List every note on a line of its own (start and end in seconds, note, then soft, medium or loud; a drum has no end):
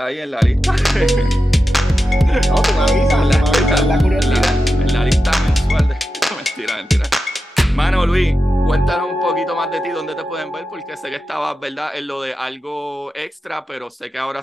0.41 2.19 F#1 medium
0.41 2.94 F#4 medium
0.41 5.79 F#5 medium
0.41 kick loud
0.64 closed hi-hat medium
0.73 2.93 C#5 medium
0.78 closed hi-hat soft
0.86 clap loud
1.00 1.07 B4 medium
1.08 1.32 B4 loud
1.08 closed hi-hat medium
1.17 2.93 G#5 medium
1.24 2.93 A5 medium
1.31 closed hi-hat soft
1.53 kick loud
1.53 closed hi-hat medium
1.67 closed hi-hat soft
1.76 clap loud
1.90 kick loud
1.98 closed hi-hat medium
2.12 claves medium
2.21 3.98 F#1 medium
2.21 4.00 D4 medium
2.21 kick loud
2.38 4.61 A4 medium
2.38 4.73 E5 medium
2.43 closed hi-hat medium
2.57 closed hi-hat soft
2.65 clap loud
2.79 3.24 C#5 medium
2.88 closed hi-hat medium
3.03 4.72 F#5 medium
3.10 closed hi-hat soft
3.10 claves medium
3.32 kick loud
3.32 closed hi-hat medium
3.32 claves soft
3.46 closed hi-hat soft
3.55 clap loud
3.68 claves medium
3.77 closed hi-hat medium
4.00 5.77 F#1 medium
4.00 5.79 F#4 medium
4.00 kick loud
4.22 closed hi-hat medium
4.36 closed hi-hat soft
4.44 clap loud
4.48 5.79 C#5 medium
4.67 closed hi-hat medium
4.89 closed hi-hat soft
5.12 kick loud
5.12 closed hi-hat medium
5.25 closed hi-hat soft
5.34 clap loud
5.48 kick loud
5.56 closed hi-hat medium
5.70 claves medium
5.79 kick loud
6.01 closed hi-hat medium
6.15 closed hi-hat soft
6.23 clap loud
6.46 closed hi-hat medium
6.46 claves medium
6.68 closed hi-hat soft
6.68 claves medium
6.91 kick loud
6.91 closed hi-hat medium
6.91 claves soft
7.04 closed hi-hat soft
7.13 clap loud
7.27 claves medium
7.36 closed hi-hat medium
7.58 8.88 F#1 medium
7.58 11.92 F#4 medium
7.58 kick loud
7.58 snare loud
7.58 clap medium
7.66 11.92 C#5 medium
7.73 11.92 G#5 medium
7.79 11.92 A5 medium